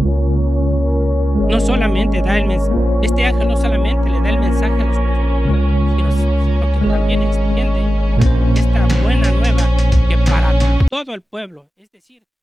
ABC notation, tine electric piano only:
X:1
M:4/4
L:1/8
Q:"Swing 16ths" 1/4=88
K:Bbm
V:1 name="Tine electric piano"
[D,A,Fd]4 [A,Ade]4 | [B,Fcd]8 | [D,A,Fd]4 [A,Ade]4 | [B,,B,Dc]8 |]